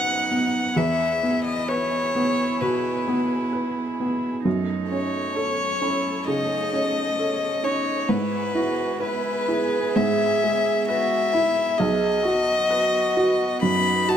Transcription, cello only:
0.00 0.76 D#4 medium
0.76 4.41 E4 medium
4.45 5.38 D#4 medium
5.37 5.84 C#4 medium
5.82 6.28 E4 medium
6.27 7.17 D#4 medium
7.18 7.65 C#4 medium
7.64 8.11 D#4 medium
8.09 8.57 E4 medium
8.55 9.03 F#4 medium
9.01 9.50 E4 medium
9.49 10.88 G#4 medium
10.89 11.34 F#4 medium
11.33 11.80 E4 medium
11.78 12.25 G#4 medium
12.24 13.63 F#4 medium
13.61 14.17 D#4 medium

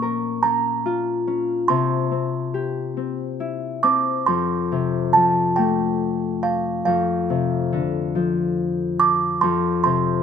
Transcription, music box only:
0.00 0.39 C#6 loud
0.43 1.72 A#5 medium
1.68 3.35 C6 medium
3.83 4.28 D6 medium
4.26 5.17 C6 medium
5.13 5.58 A5 medium
5.56 6.46 G5 medium
6.43 6.62 F5 medium
6.85 7.78 F5 medium
9.00 9.39 D6 medium
9.41 9.81 C6 medium
9.84 10.23 C6 medium

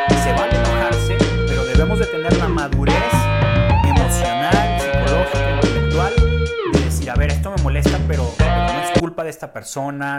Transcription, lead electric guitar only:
0.11 0.36 G#4 medium
0.11 0.37 F5 medium
0.38 0.63 F4 medium
0.38 0.64 D5 loud
0.66 0.91 F4 medium
0.66 0.92 D5 medium
0.93 2.54 A#4 loud
2.88 3.13 D5 medium
2.88 3.14 A#5 loud
3.14 3.40 D5 medium
3.14 3.41 A#5 medium
3.43 3.68 D5 medium
3.43 3.69 A#5 medium
3.71 3.96 A#5 loud
3.96 4.22 C5 medium
3.96 4.23 F5 medium
4.23 4.49 C5 medium
4.23 4.51 F5 medium
4.52 4.78 C5 medium
4.52 4.79 F5 medium
4.79 5.04 G#4 medium
4.79 5.05 C#5 medium
5.05 5.32 G#4 medium
5.05 5.33 C#5 medium
5.33 5.59 G#4 medium
5.33 5.61 C#5 medium
5.61 6.69 A#4 medium
8.40 8.67 C5 medium
8.40 8.67 F5 loud
8.68 8.94 C5 medium
8.68 8.95 F5 medium
8.95 9.00 C5 medium
8.95 9.00 F5 medium

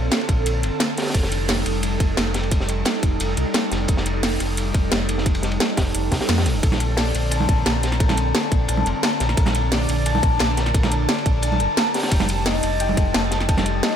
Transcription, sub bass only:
0.00 0.10 A#1 medium
0.29 0.65 A#1 medium
0.63 0.71 F1 medium
1.15 1.65 F1 medium
1.66 1.99 F1 medium
2.00 2.16 F1 medium
2.17 2.85 F1 loud
3.03 3.19 F1 medium
3.20 3.36 F1 medium
3.37 3.45 C2 medium
3.72 3.87 F1 loud
3.89 4.39 F1 loud
4.40 4.73 F1 medium
4.75 4.90 F1 medium
4.92 5.59 F1 medium
5.77 5.93 F1 medium
5.95 6.10 F1 medium
6.12 6.20 C2 medium
6.29 6.47 F2 medium
6.46 6.56 A1 medium
6.55 6.62 D#1 medium
6.63 7.13 A#1 loud
7.15 7.48 A#1 medium
7.49 7.64 A#1 medium
7.66 8.33 A#1 medium
8.52 8.67 A#1 medium
8.69 8.84 A#1 medium
8.86 8.94 F1 medium
9.20 9.36 A#1 medium
9.37 9.88 A#1 medium
9.89 10.22 A#1 medium
10.23 10.39 A#1 medium
10.40 11.08 A#1 medium
11.26 11.62 A#1 medium
11.60 11.68 F1 medium
12.12 12.62 F1 loud
12.63 12.96 F1 medium
12.97 13.13 F1 medium
13.15 13.82 F1 loud

